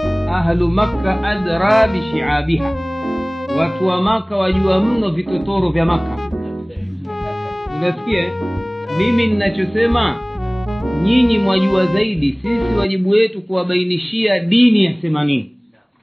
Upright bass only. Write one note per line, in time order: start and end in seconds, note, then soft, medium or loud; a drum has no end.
0.03 0.46 F#1 medium
0.47 0.91 A#1 medium
0.92 1.36 C2 medium
1.37 1.52 C#2 medium
1.52 1.66 A#1 medium
1.67 1.81 G#1 medium
1.82 2.26 D#2 medium
2.26 2.70 C2 medium
2.72 3.15 E2 medium
3.17 3.60 F2 medium
3.62 4.05 A2 medium
4.06 4.50 F2 medium
4.51 4.95 D#2 medium
4.96 5.40 C#2 medium
5.41 5.85 C2 medium
5.86 6.30 C#2 medium
6.31 6.74 E2 medium
6.76 7.19 F#2 medium
7.21 7.48 G#2 medium
7.51 muted upright bass stroke soft
7.66 8.09 B2 medium
8.11 8.54 F#2 medium
8.56 8.99 G#2 medium
9.00 9.44 F#2 medium
9.91 10.07 D#2 medium
10.06 10.20 C2 medium
10.21 10.34 G#1 medium
10.35 10.79 A#1 medium
10.80 11.24 C#2 medium
11.25 11.52 D#2 medium
11.54 muted upright bass stroke soft
11.70 11.97 C#2 medium
12.00 muted upright bass stroke soft
12.15 12.59 C2 medium
12.60 12.85 A#1 medium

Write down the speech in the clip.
ahlu makka adra bishiabiha watu wa maka wajua mno vitotoro vya maka unasikia eh? mimi ninachosema nyinyi mwajua zaidi sisi wajibu wetu kuwabainishia dini ya themanini